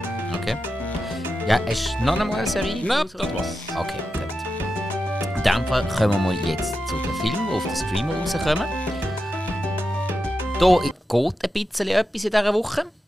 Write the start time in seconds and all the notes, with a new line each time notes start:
Already playing: G2
0.03 A#2 A#3 G5, high bongo, high conga, high timbale, long guiro, maracas
0.18 F3 F4, high bongo, high timbale, maracas
0.34 F5, high bongo, high conga, high timbale, low timbale, short guiro, claves, maracas
0.49 C2 A#3 A#4, high bongo, high conga, short guiro, maracas
0.64 G3 G4 E5, high bongo, high conga, high timbale, long guiro, claves, maracas
0.80 A#2 A#3, high conga, maracas
0.94 F2 E5, high bongo, low bongo, high conga, high timbale, low timbale, short guiro, maracas
1.10 C4 C5, high bongo, high conga, short guiro, maracas
1.25 E3 E4 F5, high bongo, high conga, high timbale, long guiro, claves, maracas
1.40 A3 A4, high conga, high timbale, maracas
1.55 E5, high bongo, high conga, low timbale, short guiro, maracas
1.70 C2 E4 E5, high conga, high timbale, short guiro, claves, maracas
1.86 A5, high bongo, high conga, long guiro, maracas
2.01 C4 C5, high conga, maracas
2.07 F5
2.16 E2, high bongo, low bongo, high conga, high timbale, low timbale, short guiro, claves, maracas
2.31 B2 B3 G5, high conga, short guiro, maracas
2.46 E2 B3 D4 E4 E5, low bongo, high conga, high timbale, long guiro, claves, maracas
2.61 E2 B3 D4 E4 E5, low bongo, high conga, high timbale, long guiro, claves, maracas
3.22 E2 B3 D4 E4 E5, low bongo, high conga, high timbale, long guiro, claves, maracas
3.37 E2 B3 D4 E4 E5, low bongo, high conga, high timbale, long guiro, claves, maracas
3.68 E3 E4 E5 G5, high bongo, high conga, high timbale, long guiro, claves, maracas
3.83 G3 G4 G5, high bongo, high conga, maracas
3.99 E5, high bongo, high conga, high timbale, short guiro, maracas
4.14 E2 E4 E5 E6, high conga, low conga, high timbale, short guiro, claves, maracas
4.29 A5, high bongo, high conga, long guiro, maracas
4.45 A3 A4 A5, high bongo, high conga, high timbale, maracas
4.60 G2 A5, high bongo, low bongo, high conga, high timbale, low timbale, short guiro, claves, maracas
4.75 G3 G4 G5, high bongo, high conga, short guiro, maracas
4.90 G3 G4 G5, high bongo, high conga, high timbale, long guiro, maracas
5.06 D4 D5 D6, high bongo, high conga, maracas
5.21 F5, high bongo, high conga, high timbale, short guiro, claves, maracas
5.36 C2 G4 G5 G6, high conga, short guiro, maracas
5.52 C4 C5 E5 C6, high bongo, high conga, high timbale, long guiro, claves, maracas
5.67 G3 G4 G5, high bongo, high conga, high timbale, maracas
5.82 F2 E5, high bongo, low bongo, high conga, low timbale, short guiro, maracas
5.97 C4 C5 C6, high bongo, high conga, short guiro, maracas
6.12 F3 F4 F5 A5, high bongo, high conga, high timbale, long guiro, claves, maracas
6.28 A3 A4 A5, high bongo, high conga, maracas
6.43 F5, high bongo, high conga, high timbale, short guiro, maracas
6.58 C2 F4 F5 F6, high conga, low conga, high timbale, short guiro, claves, maracas
6.73 C6, high bongo, high conga, long guiro, maracas
6.89 C4 C5 C6, high bongo, high conga, high timbale, maracas
7.04 D2 C6, high bongo, low bongo, high conga, high timbale, short guiro, claves, maracas
7.19 F3 F4 F5, high bongo, high conga, short guiro, maracas
7.34 F3 F4 F5 B5, high bongo, high conga, high timbale, long guiro, maracas
7.49 C4 C5 C6, high bongo, high conga, maracas
7.65 A5, high bongo, high conga, high timbale, short guiro, claves, maracas
7.80 G1 G4 G5 G6, high conga, short guiro, maracas
7.95 D4 D5 G5 D6, high bongo, high conga, low timbale, long guiro, claves, maracas
8.10 G3 G4 G5, high bongo, high conga, low timbale, maracas
8.25 C2 G5, high bongo, low bongo, high conga, low timbale, short guiro, maracas
8.41 E4 E5 E6, high bongo, high conga, low timbale, short guiro, maracas
8.56 G3 G4 G5 A5, high bongo, high conga, high timbale, long guiro, claves, maracas
8.71 C4 C5 C6, high bongo, high conga, maracas
8.87 E5, high bongo, high conga, high timbale, short guiro, maracas
9.02 G2 G4 G5 G6, high conga, low conga, high timbale, short guiro, claves, maracas
9.17 A5, high bongo, high conga, long guiro, maracas
9.32 E4 E5 E6, high bongo, high conga, high timbale, maracas
9.48 G2 A5, high bongo, low bongo, high conga, high timbale, short guiro, claves, maracas
9.63 G3 G4 G5, high bongo, high conga, short guiro, maracas
9.78 G3 G4 G5 A#5, high bongo, high conga, high timbale, long guiro, maracas
9.93 D4 D5 D6, high bongo, high conga, maracas
10.09 G5, high bongo, high conga, high timbale, short guiro, claves, maracas
10.24 C2 G4 G5 G6, high conga, short guiro, maracas
10.39 C4 C5 C6, high bongo, high conga, high timbale, long guiro, claves, maracas
10.54 G3 G4 G5, high bongo, high conga, high timbale, maracas
10.69 F2 C6, high bongo, low bongo, high conga, low timbale, short guiro, maracas
10.85 C4 C5 C6, high bongo, high conga, short guiro, maracas